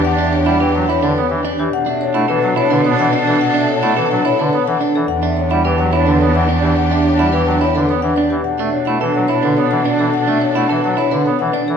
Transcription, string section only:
\new Staff \with { instrumentName = "String section" } { \time 3/4 \key b \minor \tempo 4 = 107 <d' g'>2~ <d' g'>8. r16 | <d' a'>2.~ | <d' a'>2~ <d' a'>8. r16 | <d' g'>2.~ |
<d' g'>2~ <d' g'>8. r16 | <d' a'>2.~ | <d' a'>2~ <d' a'>8. r16 | }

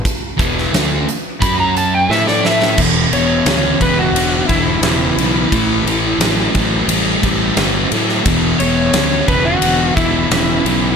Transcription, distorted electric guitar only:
\new Staff \with { instrumentName = "Distorted electric guitar" } { \clef bass \time 4/4 \key a \major \tempo 4 = 88 r8 <e, b, e>8 <d a d'>8 r8 <fis cis' fis'>4 <a e' a'>4 | <e, b,>8 <e, b,>8 <e, cis>8 <e, cis>8 <e, d>8 <e, d>8 <e, cis>8 <e, cis>8 | <a, e>8 <a, e>8 <a, fis>8 <a, fis>8 <a, g>8 <a, g>8 <a, fis>8 <a, fis>8 | <e, b,>8 <e, b,>8 <e, cis>8 <e, cis>8 <e, d>8 <e, d>8 <e, cis>8 <e, cis>8 | }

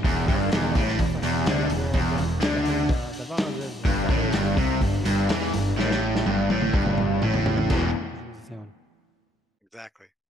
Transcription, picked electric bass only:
\new Staff \with { instrumentName = "Picked electric bass" } { \clef bass \time 4/4 \key e \minor \tempo 4 = 125 e,,8 g,,8 e,,8 a,,8 e,,8 e,,8 d,8 e,,8 | e,,8 e,,8 d,4 r2 | g,,8 a,,8 g,,8 c,8 g,,8 g,,8 e,8 g,,8 | a,,4 g,,8 a,,8 g,,4 a,,4 |
e,,8 r2. r8 | }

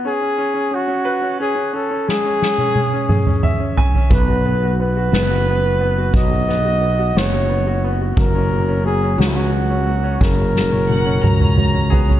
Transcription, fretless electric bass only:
\new Staff \with { instrumentName = "Fretless electric bass" } { \clef bass \time 6/8 \key b \mixolydian \tempo 4. = 59 r2. | r2. | b,,4. fis,,4. | b,,4. fis,,4. |
fis,,4. cis,4. | fis,,4. cis,4. | }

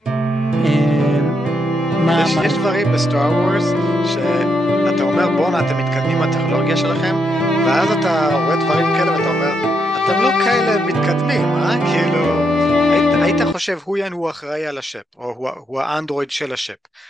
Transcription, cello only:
\new Staff \with { instrumentName = "Cello" } { \time 6/8 \key c \major \tempo 4. = 44 a4 b8 c'4. | d'4 e'8 d'4. | c'4 d'8 e'4. | g'4 a'8 g'4. |
b4 c'8 d'4. | }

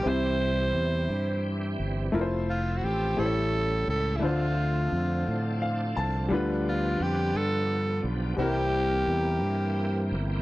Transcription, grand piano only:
<<
  \new Staff \with { instrumentName = "Grand piano" } { \time 6/8 \key c \mixolydian \tempo 4. = 58 <c' e' g' e''>2. | <a e' f' bes' c''>4. <a e' g' c'' cis''>4. | <a d' f' c''>2. | <g d' f' b'>2. |
<g c' e' bes'>2. | }
  \new Staff \with { instrumentName = "Grand piano" } { \clef bass \time 6/8 \key c \mixolydian c4. r4. | r4. a,4. | d4. r8 f''8 a''8 | d4. r4. |
c4. r4. | }
>>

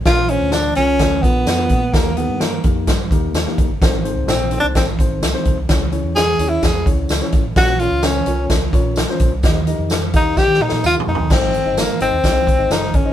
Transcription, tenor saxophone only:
\new Staff \with { instrumentName = "Tenor saxophone" } { \time 4/4 \key aes \major \tempo 4 = 128 f'8 des'8 d'8 des'4 ces'4. | bes8 ces'8 bes8 r2 r8 | r4 \tuplet 3/2 { c'4 d'8 } c'8 r4. | r4 \tuplet 3/2 { aes'4 fes'8 } aes'8 r4. |
ges'8 f'8 des'4 r2 | r4. ees'8 g'8 ees'8 f'8 ees'8 | c'4 bes8 c'4. ees'8 des'8 | }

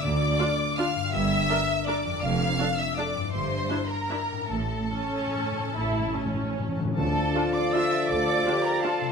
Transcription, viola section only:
\new Staff \with { instrumentName = "Viola section" } { \time 3/4 \key d \minor \tempo 4 = 159 r4 <d' f'>4 <d' f'>4 | r4 <d' bes'>4 <d' bes'>4 | r4 <d' a'>4 <d' a'>4 | r4 <d' e'>4 <d' e'>4 |
r4 cis'2 | e'4 cis'2 | r4 <d' f'>4 <d' f'>4 | r4 <d' f'>4 <d' f'>4 | }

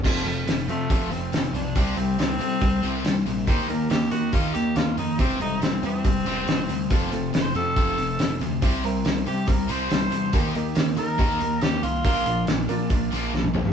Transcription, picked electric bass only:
\new Staff \with { instrumentName = "Picked electric bass" } { \clef bass \time 4/4 \key f \major \tempo 4 = 140 f,,8 f,,8 f,,8 f,8 f,,8 f,,8 f,,8 b,,8 | c,8 c,8 c,8 c8 c,8 c,8 c,8 bes,,8 | ees,8 ees,8 ees,8 ees8 ees,8 ees,8 ees,8 f,8 | e,,8 e,,8 e,,8 e,8 e,,8 e,,8 e,,8 d,8 |
f,,8 f,,8 f,,8 f,8 f,,8 f,,8 f,,8 d,8 | c,8 c,8 c,8 c8 c,8 c,8 c,8 e,8 | ees,8 ees,8 ees,8 ees8 ees,8 ees,8 ees,8 c,8 | bes,,8 bes,,8 bes,,8 bes,8 bes,,8 bes,,8 bes,,8 b,,8 | }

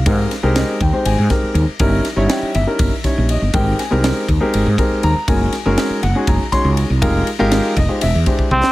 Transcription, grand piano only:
\new Staff \with { instrumentName = "Grand piano" } { \time 7/8 \key aes \lydian \tempo 4 = 121 << { f''4 ees''8 g''8 aes''8 r4 | r4 <ges'' g''>8 fes''4. ees''8 | g''8 aes''8 r2 bes''8 | aes''4. ges''8 bes''8 c'''8 r8 |
r4. ees''8 e''8 r4 | } \\ { <aes c' ees' g' bes'>8 r16 <aes c' ees' g' bes'>8. r16 <aes c' ees' g' c''>8 r16 <aes c' ees' g' bes'>8. r16 | <g des' ees' fes' bes'>8 r16 <g des' ees' fes' des''>8. r16 <g des' ees' fes' bes'>8 r16 <g des' ees' fes' des''>8. r16 | <aes c' ees' g' bes'>8 r16 <aes c' ees' g' bes'>8. r16 <aes c' ees' g' bes'>8 r16 <aes c' ees' g' bes'>8. r16 | <aes des' ees' ges' bes'>8 r16 <aes des' ees' ges' bes'>8. r16 <aes des' ees' ges' aes'>8 r16 <aes des' ees' ges' des''>8. r16 |
<aes ees' f' g' bes'>8 r16 <aes ees' f' g' bes'>8. r16 <aes ees' f' g' c''>16 r8 <gis d' e' g' bis'>8. r16 | } >> }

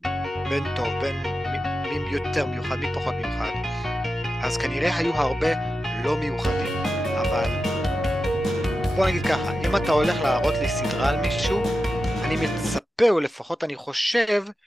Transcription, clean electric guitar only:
\new Staff \with { instrumentName = "Clean electric guitar" } { \time 4/4 \key fis \major \tempo 4 = 150 <cis' fis'>8 <fis' ais'>8 <cis' gis'>8 <dis' fis'>8 <fis' ais'>8 <eis' gis'>8 <fis' ais'>8 <dis' fis'>8 | <cis' fis'>8 <fis' ais'>4 <dis' fis'>4 <eis' gis'>8 <fis' ais'>4 | <d' eis'>8 <fis' ais'>8 <eis' gis'>8 <dis' fis'>8 <eis' ais'>8 <eis' gis'>8 <eis' ais'>8 <d' eis'>8 | <d' eis'>8 <fis' ais'>4 <dis' fis'>4 <eis' gis'>8 <eis' ais'>4 |
<cis' fis'>8 <fis' ais'>8 <cis' gis'>8 <dis' fis'>8 <fis' ais'>8 <eis' gis'>8 <fis' ais'>8 <dis' fis'>8 | <cis' fis'>8 <fis' ais'>4 <dis' fis'>4 <eis' gis'>8 <fis' ais'>4 | <d' eis'>8 <fis' ais'>8 <eis' gis'>8 <dis' fis'>8 <eis' ais'>8 <eis' gis'>8 <eis' ais'>8 <dis' fis'>8 | <eis' gis'>8 <fis' ais'>4 <fis' ais'>4 <dis' fis'>8 <d' eis'>4 | }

